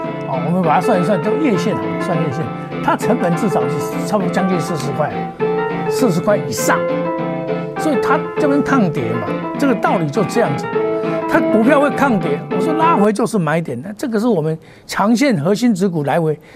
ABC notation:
X:1
M:4/4
L:1/8
Q:"Swing" 1/4=202
K:Dm
V:1 name="Harp"
E4 G A2 B | A2 F E2 F2 G- | G4 A G F A | F E4 G2 F- |
F4 A B2 A- | A4 c F2 E- | E3 z G A2 F | A4- A F2 E- |
E4 G _A2 B | A2 F E2 F2 G- | G4 A G F A |]
V:2 name="Steel-string acoustic guitar"
[D,F,CDA] z [D,F,CDA] z [D,F,CDA] z [D,F,CDA] z | [D,F,CDA] z [D,F,CDA] z [D,F,CDA] z [D,F,CDA] z | [D,F,CDA] z [D,F,CDA] z [D,F,CDA] z [D,F,CDA] z | [D,F,CDA] z [D,F,CDA] z [D,F,CDA] z [D,F,CDA] z |
[D,F,B,DG] z [D,F,B,DG] z [D,F,B,DG] z [D,F,B,DG] z | [D,F,CDA] z [D,F,CDA] z [D,F,CDA] z [D,F,CDA] z | [D,F,CDA] z [D,F,CDA] z [D,F,CDA] z [D,F,CDA] z | [D,F,CDA] z [D,F,CDA] z [D,F,CDA] z [D,F,CDA] z |
[F,_A,DFB] z [F,A,DFB] z [F,A,DFB] z [F,A,DFB] z | [^C,E,A,^CG] z [C,E,A,CG] z [C,E,A,CG] z [C,E,A,CG] z | [D,F,CDA] z [D,F,CDA] z [D,F,CDA] z [D,F,CDA] z |]
V:3 name="Steel-string acoustic guitar"
[D,F,CDA] z [D,F,CDA] z [D,F,CDA] z [D,F,CDA] z | [D,F,CDA] z [D,F,CDA] z [D,F,CDA] z [D,F,CDA] z | [D,F,CDA] z [D,F,CDA] z [D,F,CDA] z [D,F,CDA] z | [D,F,CDA] z [D,F,CDA] z [D,F,CDA] z [D,F,CDA] z |
[D,F,B,DG] z [D,F,B,DG] z [D,F,B,DG] z [D,F,B,DG] z | [D,F,CDA] z [D,F,CDA] z [D,F,CDA] z [D,F,CDA] z | [D,F,CDA] z [D,F,CDA] z [D,F,CDA] z [D,F,CDA] z | [D,F,CDA] z [D,F,CDA] z [D,F,CDA] z [D,F,CDA] z |
[D,F,B,D_A] z [D,F,B,DA] z [D,F,B,DA] z [D,F,B,DA] z | [E,G,^CEA] z [E,G,CEA] z [E,G,CEA] z [E,G,CEA] z | [D,F,CDA] z [D,F,CDA] z [D,F,CDA] z [D,F,CDA] z |]
V:4 name="Upright bass" clef=bass
D,,4 A,,,4 | D,,4 A,,,4 | D,,4 A,,,4 | D,,4 A,,,4 |
G,,,4 D,,4 | D,,4 A,,,4 | D,,4 A,,,4 | D,,4 A,,,4 |
B,,,4 F,,,4 | A,,,2 A,,,2 B,,,2 ^C,,2 | D,,2 D,,2 C,,2 B,,,2 |]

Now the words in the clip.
哦。我们把它算一算，就月线好了，算月线，它成本至少是差不多将近四十块了四十块以上。所以它这边抗跌嘛，这个道理就这样子嘛。它股票会抗跌，我说拉回就是买点，那这个是我们长线核心指股来回